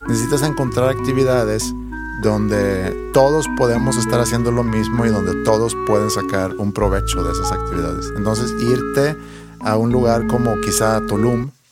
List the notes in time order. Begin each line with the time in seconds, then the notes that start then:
Already playing: F#1
0.05 C#4 E4
0.37 F#4
0.66 G#1 F#4
0.99 B3
1.30 F#4
1.61 B3
1.91 D#4
2.22 F#4 G#4
2.53 B3
2.85 G#4
3.13 D#4
3.45 B3
3.74 B1 A3 E4
4.07 A4
4.36 F#4
4.67 A3 E4
4.98 A3 G#4
5.28 C#4
5.60 F#4
5.90 A4
6.20 C#4
6.51 F#4
6.81 A1 A4
7.13 C#4
7.22 C#6
7.44 G#5
7.74 C#4
8.05 G#4
8.36 A3
8.67 C#4
8.81 E6
8.99 G#4
9.61 B3
9.91 F#1 A3 G#4
10.22 A3
10.76 D#6
10.84 A3
11.14 F#4 A4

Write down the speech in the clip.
Necesitas encontrar actividades donde todos podemos estar haciendo lo mismo y donde todos pueden sacar un provecho de esas actividades. Entonces, irte a un lugar como quizá Tulum,